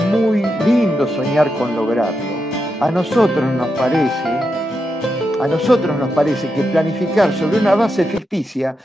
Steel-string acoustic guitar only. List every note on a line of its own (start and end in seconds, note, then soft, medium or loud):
0.00 0.13 E2 medium
0.00 0.14 B2 medium
0.00 0.14 E3 medium
0.00 0.14 G3 medium
0.00 0.14 B3 medium
0.00 0.11 E4 medium
0.13 0.46 E3 soft
0.13 0.45 G3 soft
0.13 0.43 E4 medium
0.44 0.59 E3 soft
0.44 0.60 G3 soft
0.44 0.61 B3 medium
0.44 0.60 E4 medium
0.60 1.07 D3 medium
0.60 1.08 A3 medium
0.60 1.08 D4 medium
0.60 1.06 F4 medium
1.07 1.23 A3 soft
1.07 1.23 D4 soft
1.07 1.23 F4 soft
1.23 1.53 D3 medium
1.23 1.55 A3 medium
1.23 1.56 D4 medium
1.23 1.56 F4 medium
1.54 2.02 D3 medium
1.54 2.03 A3 medium
1.54 2.03 D4 medium
1.54 2.02 F4 medium
2.03 2.18 A3 medium
2.03 2.19 D4 medium
2.03 2.18 F4 medium
2.18 2.50 D3 medium
2.18 2.50 A3 medium
2.18 2.51 D4 medium
2.18 2.51 F4 medium
2.51 2.66 D3 medium
2.51 2.66 A3 medium
2.51 2.67 D4 medium
2.51 2.65 F4 medium
2.66 2.98 A3 soft
2.66 2.97 D4 soft
2.66 2.94 F4 medium
2.96 3.12 D4 soft
2.96 3.12 F4 medium
3.00 3.12 A3 soft
3.11 3.59 C3 medium
3.11 3.59 E3 medium
3.11 3.60 G3 medium
3.11 3.59 C4 medium
3.11 3.57 E4 medium
3.58 3.75 G3 soft
3.58 3.76 C4 soft
3.58 3.75 E4 medium
3.75 4.07 C3 medium
3.75 4.04 E3 medium
3.75 4.05 G3 medium
3.75 4.07 C4 medium
3.75 4.07 E4 medium
4.05 4.53 E3 medium
4.05 4.54 G3 medium
4.05 4.53 C4 medium
4.05 4.51 E4 medium
4.52 4.69 G3 soft
4.52 4.70 C4 soft
4.52 4.69 E4 medium
4.69 5.00 E3 medium
4.69 5.01 G3 medium
4.69 5.01 C4 medium
4.69 5.02 E4 medium
5.01 5.17 C3 medium
5.01 5.17 E3 medium
5.01 5.17 G3 medium
5.01 5.17 C4 medium
5.01 5.14 E4 medium
5.16 5.50 G3 soft
5.16 5.48 C4 medium
5.16 5.46 E4 medium
5.47 5.64 G3 soft
5.47 5.64 C4 soft
5.47 5.64 E4 medium
5.63 6.11 C3 medium
5.63 6.12 E3 medium
5.63 6.12 G3 medium
5.63 6.11 C4 medium
5.63 6.09 E4 medium
6.10 6.27 G3 soft
6.10 6.27 C4 soft
6.10 6.27 E4 medium
6.26 6.58 C3 medium
6.26 6.55 E3 medium
6.26 6.57 G3 medium
6.26 6.58 C4 medium
6.26 6.59 E4 medium
6.56 7.05 E3 medium
6.56 7.06 G3 medium
6.56 7.06 C4 medium
6.56 7.04 E4 medium
7.06 7.21 G3 medium
7.06 7.22 C4 medium
7.06 7.22 E4 medium
7.21 7.37 E3 medium
7.21 7.38 G3 medium
7.21 7.37 C4 medium
7.21 7.35 E4 medium
7.36 7.52 G3 soft
7.36 7.53 C4 soft
7.36 7.53 E4 medium
7.52 7.68 C3 medium
7.52 7.69 E3 medium
7.52 7.69 G3 medium
7.52 7.67 C4 medium
7.52 7.65 E4 medium
7.67 8.01 G3 soft
7.67 8.00 C4 medium
7.67 7.98 E4 medium
7.99 8.16 G3 soft
7.99 8.16 C4 soft
7.99 8.15 E4 medium